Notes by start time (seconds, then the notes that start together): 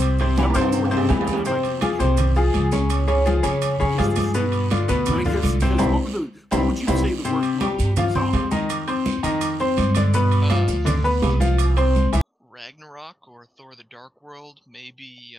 Already playing: C2 C3 C4 C5
0.00 high timbale, long guiro, maracas
0.18 C3 C4 C5, high conga, high timbale, maracas
0.36 E3 E4 G4, high conga, high timbale, short guiro, maracas
0.50 high timbale
0.54 G2 C3 C4 C5, high conga, short guiro, maracas
0.61 high timbale
0.73 high conga, high timbale, long guiro, maracas
0.85 high timbale
0.91 C3 C4 C5, high conga, maracas
0.97 low timbale
1.09 F2 E3 E4 G4, high conga, low timbale, short guiro, maracas
1.21 low timbale
1.27 high conga, short guiro, maracas
1.33 low timbale
1.45 C3 C4 C5, high conga, long guiro, maracas
1.63 high conga, high timbale, maracas
1.81 F3 F4 G#4, high conga, high timbale, short guiro, maracas
1.99 C2 C3 C4 C5, high conga, short guiro, maracas
2.17 high conga, low conga, high timbale, long guiro, maracas
2.35 F3 F4 G#4, high conga, maracas
2.54 C#2, high conga, high timbale, short guiro, maracas
2.72 C#3 C#4 C#5, high conga, short guiro, maracas
2.90 high timbale, long guiro, maracas
3.08 C#3 C#4 C#5, high conga, high timbale, maracas
3.25 F3 F4 G#4, high conga, short guiro, maracas
3.43 F2 C#3 C#4 C#5, high conga, high timbale, short guiro, maracas
3.62 high conga, high timbale, long guiro, maracas
3.80 F2 C#3 C#4 C#5, high conga, maracas
3.98 G2 F3 F4 G#4, high conga, high timbale, low timbale, short guiro, maracas
4.16 high conga, high timbale, short guiro, maracas
4.34 B2 B3 B4, high conga, long guiro, maracas
4.52 high conga, high timbale, maracas
4.70 D3 D4 F4, high conga, high timbale, short guiro, maracas
4.88 D2 B2 B3 B4, high conga, short guiro, maracas
5.06 high conga, low conga, high timbale, long guiro, maracas
5.24 D3 D4 F4, high conga, low conga, maracas
5.42 C2, high conga, high timbale, short guiro, maracas
5.60 C3 C4 C5, high conga, short guiro, maracas
5.78 C2 G3 C4 E4, high conga, high timbale, long guiro, maracas
6.51 C2 G3 C4 E4, high conga, high timbale, long guiro, maracas
6.87 C2 G3 C4 E4, high conga, high timbale, long guiro, maracas
7.24 C3 C4 C5, high conga, long guiro, maracas
7.42 high conga, high timbale, maracas
7.60 G3 G4 G5, high conga, high timbale, short guiro, maracas
7.78 G2, high conga, short guiro, maracas
7.96 F3 F4 F5, high conga, low conga, high timbale, long guiro, maracas
8.15 C4 C5 C6, high conga, low conga, maracas
8.33 F2, high conga, high timbale, low timbale, short guiro, maracas
8.51 D#3 D#4 D#5, high conga, short guiro, maracas
8.69 high conga, high timbale, long guiro, maracas
8.87 C4 C5 C6, high conga, high timbale, maracas
9.06 high conga, short guiro, maracas
9.23 F2 D#3 D#4 D#5, high conga, high timbale, short guiro, maracas
9.41 high conga, high timbale, long guiro, maracas
9.60 C4 C5 C6, high conga, maracas
9.77 G2, high conga, high timbale, short guiro, maracas
9.95 D3 D4 D5, high conga, high timbale, short guiro, maracas
10.13 B2 B3 B4, high conga, long guiro, maracas
10.31 high conga, high timbale, maracas
10.50 F3 F4 F5, high conga, high timbale, short guiro, maracas
10.68 D2, high conga, short guiro, maracas
10.85 D3 D4 D5, high conga, low conga, high timbale, long guiro, maracas
11.04 B3 B4 B5, high conga, maracas
11.22 C2, high conga, high timbale, low timbale, short guiro, maracas
11.40 F3 F4 F5, high conga, short guiro, maracas
11.58 high conga, high timbale, long guiro, maracas
11.77 C4 C5 C6, high conga, high timbale, maracas
11.95 high conga, short guiro, maracas
12.12 C2 E3 E4 E5, high conga, high timbale, short guiro, maracas